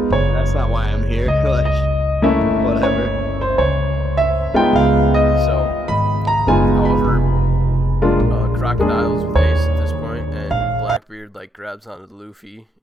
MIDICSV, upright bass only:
0, 0, Header, 1, 3, 480
1, 0, Start_track
1, 0, Tempo, 578592
1, 92, Time_signature, 4, 2, 24, 8
1, 9097, End_track
2, 0, Start_track
2, 0, Title_t, "Upright bass"
2, 0, Program_c, 0, 32
2, 86, Note_on_c, 0, 30, 77
2, 1015, Note_off_c, 0, 30, 0
2, 1044, Note_on_c, 0, 37, 74
2, 1973, Note_off_c, 0, 37, 0
2, 2001, Note_on_c, 0, 31, 74
2, 2932, Note_off_c, 0, 31, 0
2, 2974, Note_on_c, 0, 37, 74
2, 3738, Note_off_c, 0, 37, 0
2, 3925, Note_on_c, 0, 37, 78
2, 4693, Note_off_c, 0, 37, 0
2, 4888, Note_on_c, 0, 32, 78
2, 5335, Note_off_c, 0, 32, 0
2, 5368, Note_on_c, 0, 30, 67
2, 5815, Note_off_c, 0, 30, 0
2, 5844, Note_on_c, 0, 29, 77
2, 6773, Note_off_c, 0, 29, 0
2, 6801, Note_on_c, 0, 34, 76
2, 7252, Note_off_c, 0, 34, 0
2, 7284, Note_on_c, 0, 40, 71
2, 7733, Note_off_c, 0, 40, 0
2, 7761, Note_on_c, 0, 39, 81
2, 8691, Note_off_c, 0, 39, 0
2, 8717, Note_on_c, 0, 34, 72
2, 9097, Note_off_c, 0, 34, 0
2, 9097, End_track
3, 0, Start_track
3, 0, Title_t, "Muted upright bass strokes"
3, 3762, Note_on_c, 9, 29, 36
3, 3845, Note_off_c, 9, 29, 0
3, 4727, Note_on_c, 9, 29, 37
3, 4810, Note_off_c, 9, 29, 0
3, 9097, End_track
0, 0, End_of_file